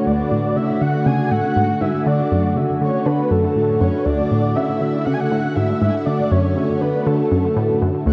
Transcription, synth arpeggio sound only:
0, 0, Header, 1, 2, 480
1, 0, Start_track
1, 0, Tempo, 500000
1, 60, Time_signature, 4, 2, 24, 8
1, 7802, End_track
2, 0, Start_track
2, 0, Title_t, "Synth arpeggio sound"
2, 0, Program_c, 0, 84
2, 62, Note_on_c, 0, 38, 81
2, 212, Note_off_c, 0, 38, 0
2, 301, Note_on_c, 0, 45, 74
2, 527, Note_off_c, 0, 45, 0
2, 539, Note_on_c, 0, 49, 73
2, 690, Note_off_c, 0, 49, 0
2, 782, Note_on_c, 0, 50, 71
2, 1007, Note_off_c, 0, 50, 0
2, 1019, Note_on_c, 0, 49, 96
2, 1246, Note_off_c, 0, 49, 0
2, 1261, Note_on_c, 0, 45, 69
2, 1351, Note_off_c, 0, 45, 0
2, 1500, Note_on_c, 0, 44, 74
2, 1651, Note_off_c, 0, 44, 0
2, 1740, Note_on_c, 0, 44, 76
2, 1831, Note_off_c, 0, 44, 0
2, 1982, Note_on_c, 0, 50, 82
2, 2132, Note_off_c, 0, 50, 0
2, 2223, Note_on_c, 0, 42, 97
2, 2447, Note_off_c, 0, 42, 0
2, 2459, Note_on_c, 0, 49, 77
2, 2610, Note_off_c, 0, 49, 0
2, 2702, Note_on_c, 0, 50, 74
2, 2791, Note_off_c, 0, 50, 0
2, 2938, Note_on_c, 0, 50, 93
2, 3090, Note_off_c, 0, 50, 0
2, 3177, Note_on_c, 0, 42, 95
2, 3329, Note_off_c, 0, 42, 0
2, 3416, Note_on_c, 0, 45, 76
2, 3644, Note_off_c, 0, 45, 0
2, 3656, Note_on_c, 0, 42, 76
2, 3749, Note_off_c, 0, 42, 0
2, 3898, Note_on_c, 0, 38, 82
2, 4050, Note_off_c, 0, 38, 0
2, 4141, Note_on_c, 0, 45, 72
2, 4367, Note_off_c, 0, 45, 0
2, 4381, Note_on_c, 0, 49, 77
2, 4531, Note_off_c, 0, 49, 0
2, 4620, Note_on_c, 0, 50, 72
2, 4846, Note_off_c, 0, 50, 0
2, 4863, Note_on_c, 0, 49, 96
2, 5088, Note_off_c, 0, 49, 0
2, 5102, Note_on_c, 0, 45, 72
2, 5192, Note_off_c, 0, 45, 0
2, 5341, Note_on_c, 0, 44, 73
2, 5491, Note_off_c, 0, 44, 0
2, 5583, Note_on_c, 0, 44, 75
2, 5672, Note_off_c, 0, 44, 0
2, 5824, Note_on_c, 0, 50, 84
2, 5973, Note_off_c, 0, 50, 0
2, 6063, Note_on_c, 0, 42, 97
2, 6288, Note_off_c, 0, 42, 0
2, 6303, Note_on_c, 0, 49, 76
2, 6452, Note_off_c, 0, 49, 0
2, 6544, Note_on_c, 0, 50, 73
2, 6632, Note_off_c, 0, 50, 0
2, 6783, Note_on_c, 0, 50, 101
2, 6932, Note_off_c, 0, 50, 0
2, 7023, Note_on_c, 0, 42, 95
2, 7172, Note_off_c, 0, 42, 0
2, 7263, Note_on_c, 0, 45, 73
2, 7488, Note_off_c, 0, 45, 0
2, 7504, Note_on_c, 0, 42, 75
2, 7593, Note_off_c, 0, 42, 0
2, 7740, Note_on_c, 0, 38, 84
2, 7802, Note_off_c, 0, 38, 0
2, 7802, End_track
0, 0, End_of_file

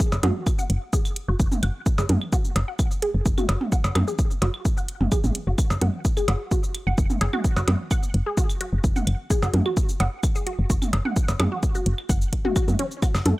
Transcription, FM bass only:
0, 0, Header, 1, 2, 480
1, 0, Start_track
1, 0, Key_signature, 3, "minor"
1, 0, Tempo, 465116
1, 1, Time_signature, 4, 2, 24, 8
1, 13823, End_track
2, 0, Start_track
2, 0, Title_t, "FM bass"
2, 0, Program_c, 0, 39
2, 126, Note_on_c, 0, 30, 96
2, 201, Note_off_c, 0, 30, 0
2, 240, Note_on_c, 0, 42, 95
2, 322, Note_off_c, 0, 42, 0
2, 720, Note_on_c, 0, 30, 97
2, 802, Note_off_c, 0, 30, 0
2, 1326, Note_on_c, 0, 30, 84
2, 1401, Note_off_c, 0, 30, 0
2, 1441, Note_on_c, 0, 30, 93
2, 1523, Note_off_c, 0, 30, 0
2, 1680, Note_on_c, 0, 30, 91
2, 1762, Note_off_c, 0, 30, 0
2, 2046, Note_on_c, 0, 30, 98
2, 2121, Note_off_c, 0, 30, 0
2, 2160, Note_on_c, 0, 42, 95
2, 2242, Note_off_c, 0, 42, 0
2, 2639, Note_on_c, 0, 30, 99
2, 2722, Note_off_c, 0, 30, 0
2, 3245, Note_on_c, 0, 30, 83
2, 3320, Note_off_c, 0, 30, 0
2, 3360, Note_on_c, 0, 30, 95
2, 3442, Note_off_c, 0, 30, 0
2, 3600, Note_on_c, 0, 30, 93
2, 3682, Note_off_c, 0, 30, 0
2, 3966, Note_on_c, 0, 30, 99
2, 4041, Note_off_c, 0, 30, 0
2, 4080, Note_on_c, 0, 42, 93
2, 4162, Note_off_c, 0, 42, 0
2, 4561, Note_on_c, 0, 30, 102
2, 4643, Note_off_c, 0, 30, 0
2, 5167, Note_on_c, 0, 30, 84
2, 5241, Note_off_c, 0, 30, 0
2, 5406, Note_on_c, 0, 33, 98
2, 5481, Note_off_c, 0, 33, 0
2, 5646, Note_on_c, 0, 30, 83
2, 5721, Note_off_c, 0, 30, 0
2, 5887, Note_on_c, 0, 30, 97
2, 5961, Note_off_c, 0, 30, 0
2, 6003, Note_on_c, 0, 42, 94
2, 6084, Note_off_c, 0, 42, 0
2, 6483, Note_on_c, 0, 30, 97
2, 6563, Note_off_c, 0, 30, 0
2, 7088, Note_on_c, 0, 30, 82
2, 7162, Note_off_c, 0, 30, 0
2, 7202, Note_on_c, 0, 30, 93
2, 7283, Note_off_c, 0, 30, 0
2, 7442, Note_on_c, 0, 30, 92
2, 7523, Note_off_c, 0, 30, 0
2, 7807, Note_on_c, 0, 30, 100
2, 7881, Note_off_c, 0, 30, 0
2, 7922, Note_on_c, 0, 42, 94
2, 8003, Note_off_c, 0, 42, 0
2, 8402, Note_on_c, 0, 30, 101
2, 8483, Note_off_c, 0, 30, 0
2, 9007, Note_on_c, 0, 30, 81
2, 9081, Note_off_c, 0, 30, 0
2, 9121, Note_on_c, 0, 30, 90
2, 9203, Note_off_c, 0, 30, 0
2, 9360, Note_on_c, 0, 30, 97
2, 9442, Note_off_c, 0, 30, 0
2, 9726, Note_on_c, 0, 30, 98
2, 9801, Note_off_c, 0, 30, 0
2, 9841, Note_on_c, 0, 42, 99
2, 9923, Note_off_c, 0, 42, 0
2, 10321, Note_on_c, 0, 30, 100
2, 10403, Note_off_c, 0, 30, 0
2, 10927, Note_on_c, 0, 30, 84
2, 11001, Note_off_c, 0, 30, 0
2, 11041, Note_on_c, 0, 30, 96
2, 11122, Note_off_c, 0, 30, 0
2, 11281, Note_on_c, 0, 30, 90
2, 11363, Note_off_c, 0, 30, 0
2, 11647, Note_on_c, 0, 30, 93
2, 11721, Note_off_c, 0, 30, 0
2, 11761, Note_on_c, 0, 42, 94
2, 11842, Note_off_c, 0, 42, 0
2, 12241, Note_on_c, 0, 30, 99
2, 12323, Note_off_c, 0, 30, 0
2, 12481, Note_on_c, 0, 30, 97
2, 12641, Note_off_c, 0, 30, 0
2, 13085, Note_on_c, 0, 42, 95
2, 13160, Note_off_c, 0, 42, 0
2, 13566, Note_on_c, 0, 30, 97
2, 13641, Note_off_c, 0, 30, 0
2, 13681, Note_on_c, 0, 42, 97
2, 13762, Note_off_c, 0, 42, 0
2, 13823, End_track
0, 0, End_of_file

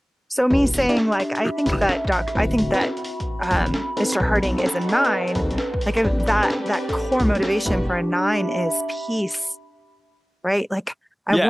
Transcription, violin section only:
0, 0, Header, 1, 2, 480
1, 0, Start_track
1, 0, Key_signature, 1, "minor"
1, 0, Tempo, 461538
1, 526, Time_signature, 4, 2, 24, 8
1, 11888, End_track
2, 0, Start_track
2, 0, Title_t, "Violin section"
2, 0, Program_c, 0, 48
2, 4364, Note_on_c, 0, 60, 76
2, 4364, Note_on_c, 0, 63, 71
2, 4364, Note_on_c, 0, 66, 71
2, 4364, Note_on_c, 0, 69, 85
2, 6028, Note_off_c, 0, 63, 0
2, 6028, Note_off_c, 0, 66, 0
2, 6029, Note_off_c, 0, 69, 0
2, 6047, Note_on_c, 0, 62, 75
2, 6047, Note_on_c, 0, 67, 73
2, 6047, Note_on_c, 0, 71, 86
2, 7930, Note_off_c, 0, 60, 0
2, 7947, Note_off_c, 0, 67, 0
2, 7948, Note_off_c, 0, 62, 0
2, 7948, Note_off_c, 0, 71, 0
2, 7966, Note_on_c, 0, 62, 72
2, 7966, Note_on_c, 0, 66, 68
2, 7966, Note_on_c, 0, 67, 67
2, 7966, Note_on_c, 0, 71, 83
2, 8190, Note_off_c, 0, 62, 0
2, 8190, Note_off_c, 0, 66, 0
2, 8190, Note_off_c, 0, 67, 0
2, 8190, Note_off_c, 0, 71, 0
2, 11888, End_track
0, 0, End_of_file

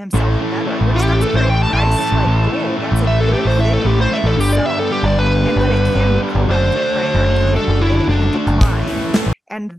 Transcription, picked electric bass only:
0, 0, Header, 1, 2, 480
1, 0, Start_track
1, 0, Tempo, 528634
1, 131, Time_signature, 4, 2, 24, 8
1, 8471, End_track
2, 0, Start_track
2, 0, Title_t, "Picked electric bass"
2, 0, Program_c, 0, 34
2, 128, Note_on_c, 0, 33, 83
2, 319, Note_off_c, 0, 33, 0
2, 734, Note_on_c, 0, 33, 86
2, 1112, Note_off_c, 0, 33, 0
2, 1217, Note_on_c, 0, 33, 83
2, 1499, Note_off_c, 0, 33, 0
2, 1572, Note_on_c, 0, 33, 78
2, 1761, Note_off_c, 0, 33, 0
2, 1927, Note_on_c, 0, 33, 80
2, 2023, Note_off_c, 0, 33, 0
2, 2051, Note_on_c, 0, 33, 86
2, 2241, Note_off_c, 0, 33, 0
2, 2650, Note_on_c, 0, 33, 86
2, 3030, Note_off_c, 0, 33, 0
2, 3135, Note_on_c, 0, 33, 85
2, 3418, Note_off_c, 0, 33, 0
2, 3494, Note_on_c, 0, 33, 88
2, 3683, Note_off_c, 0, 33, 0
2, 3849, Note_on_c, 0, 33, 89
2, 3945, Note_off_c, 0, 33, 0
2, 3970, Note_on_c, 0, 31, 85
2, 4161, Note_off_c, 0, 31, 0
2, 4568, Note_on_c, 0, 31, 84
2, 4949, Note_off_c, 0, 31, 0
2, 5051, Note_on_c, 0, 31, 90
2, 5336, Note_off_c, 0, 31, 0
2, 5406, Note_on_c, 0, 31, 81
2, 5598, Note_off_c, 0, 31, 0
2, 5766, Note_on_c, 0, 31, 88
2, 5864, Note_off_c, 0, 31, 0
2, 5886, Note_on_c, 0, 30, 82
2, 6078, Note_off_c, 0, 30, 0
2, 6488, Note_on_c, 0, 30, 83
2, 6868, Note_off_c, 0, 30, 0
2, 6972, Note_on_c, 0, 30, 85
2, 7256, Note_off_c, 0, 30, 0
2, 7334, Note_on_c, 0, 30, 79
2, 7523, Note_off_c, 0, 30, 0
2, 7691, Note_on_c, 0, 30, 82
2, 7786, Note_off_c, 0, 30, 0
2, 7818, Note_on_c, 0, 33, 81
2, 8004, Note_off_c, 0, 33, 0
2, 8412, Note_on_c, 0, 33, 82
2, 8471, Note_off_c, 0, 33, 0
2, 8471, End_track
0, 0, End_of_file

